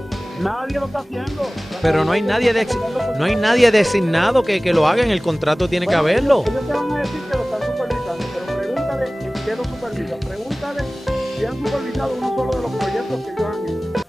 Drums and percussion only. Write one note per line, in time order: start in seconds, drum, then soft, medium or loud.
0.12 kick loud
0.12 snare loud
0.12 closed hi-hat medium
0.41 closed hi-hat medium
0.70 kick loud
0.70 closed hi-hat medium
0.99 closed hi-hat medium
1.27 kick loud
1.27 snare medium
1.42 snare medium
1.56 snare medium
1.71 snare medium
1.85 kick loud
1.85 crash medium
1.99 closed hi-hat medium
2.14 closed hi-hat medium
2.28 closed hi-hat medium
2.43 snare loud
2.57 closed hi-hat soft
2.71 kick medium
2.71 closed hi-hat medium
2.86 closed hi-hat soft
3.00 closed hi-hat medium
3.15 closed hi-hat medium
3.29 kick medium
3.29 closed hi-hat medium
3.44 closed hi-hat soft
3.58 snare loud
3.72 closed hi-hat medium
3.87 closed hi-hat medium
4.01 closed hi-hat medium
4.16 closed hi-hat medium
4.30 closed hi-hat medium
4.44 closed hi-hat medium
4.59 closed hi-hat medium
4.73 snare loud
4.88 closed hi-hat medium
5.02 kick medium
5.02 closed hi-hat medium
5.17 closed hi-hat soft
5.31 closed hi-hat medium
5.45 closed hi-hat medium
5.60 kick medium
5.60 closed hi-hat medium
5.74 closed hi-hat medium
5.89 snare loud
6.03 closed hi-hat medium
6.17 kick medium
6.17 closed hi-hat medium
6.32 closed hi-hat medium
6.46 kick loud
6.46 closed hi-hat medium
6.61 closed hi-hat medium
6.75 closed hi-hat medium
6.90 closed hi-hat medium
7.04 snare loud
7.19 closed hi-hat medium
7.33 kick medium
7.33 closed hi-hat medium
7.48 closed hi-hat soft
7.62 closed hi-hat medium
7.76 closed hi-hat soft
7.91 kick medium
7.91 closed hi-hat medium
8.05 closed hi-hat medium
8.20 snare loud
8.34 closed hi-hat medium
8.48 closed hi-hat medium
8.63 closed hi-hat medium
8.77 closed hi-hat medium
8.91 closed hi-hat medium
9.06 closed hi-hat medium
9.20 closed hi-hat medium
9.35 snare loud
9.50 closed hi-hat medium
9.64 kick medium
9.64 closed hi-hat medium
9.79 closed hi-hat soft
9.93 closed hi-hat medium
10.07 closed hi-hat medium
10.22 kick medium
10.22 closed hi-hat medium
10.36 closed hi-hat medium
10.51 snare loud
10.65 closed hi-hat medium
10.79 kick medium
10.79 open hi-hat medium
10.94 closed hi-hat medium
11.08 kick loud
11.08 crash loud
11.22 closed hi-hat medium
11.37 closed hi-hat medium
11.51 closed hi-hat medium
11.66 snare loud
11.80 closed hi-hat medium
11.95 kick medium
11.95 closed hi-hat medium
12.09 closed hi-hat soft
12.23 closed hi-hat medium
12.38 closed hi-hat medium
12.52 kick medium
12.52 closed hi-hat medium
12.67 closed hi-hat medium
12.81 snare loud
12.81 clap loud
12.96 closed hi-hat medium
13.10 open hi-hat medium
13.25 closed hi-hat medium
13.39 closed hi-hat medium
13.53 closed hi-hat medium
13.68 closed hi-hat medium
13.82 closed hi-hat medium
13.97 snare loud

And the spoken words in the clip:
Nadie lo está haciendo. La Pero no hay nadie de- no hay nadie designado que, que lo haga en el contrato, tiene que haberlo. Ellos, ellos te van a decir que lo están supervisando, pero pregúntale en qué lo supervisan. Pregúntale si han supervisado uno solo de los proyectos que ellos han hecho.